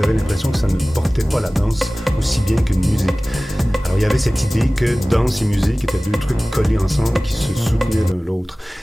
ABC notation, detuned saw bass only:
X:1
M:4/4
L:1/16
Q:"Swing 16ths" 1/4=118
K:Cm
V:1 name="Detuned saw bass" clef=bass
E,,2 z E,,2 z E,,2 z E,, z E,,,2 z B,,, z | C,,2 z C,,2 z C,,2 z C,, z G,,,2 z G,,, z | C,,2 z C,,2 z C,,2 z G,,, z G,,,3 C,, z | B,,,2 z B,,,2 z B,,,2 z B,,, z B,,2 z F,, z |]